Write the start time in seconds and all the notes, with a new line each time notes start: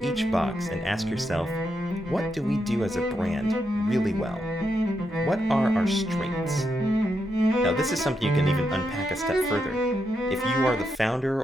Already playing: B3
0.16 A3
0.40 G3
0.52 F3
0.65 E3
0.90 A2
1.16 C3
1.29 D3
1.40 E3
1.64 F3
1.90 G3
2.04 F3
2.16 E3
2.41 G#3
2.65 G#3
2.78 A3
2.90 B3
3.17 G#3
3.40 A3
3.52 B3
3.63 G#3
3.87 A3
4.12 G3
4.24 F3
4.37 E3
4.61 A3
4.86 G3
4.99 F3
5.10 E3
5.35 A3
5.83 G3
6.08 F3
6.32 E3
6.45 D3
6.57 C3
6.80 A3
7.05 F#3
7.17 G3
7.29 A3
7.52 B3
7.77 C4
7.88 D4
7.98 E4
8.22 D3
8.46 C4
8.57 B3
8.69 C4
8.93 D4
9.19 E4
9.33 F#4
9.44 D4
9.56 C4
9.69 B3
9.92 G3
10.05 A3
10.16 B3
10.40 C4
10.66 D4
10.80 E4
10.91 D4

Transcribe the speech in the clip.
each box and ask yourself, what do we do as a brand really well? What are our strengths? Now, this is something you can even unpack a step further. If you are the founder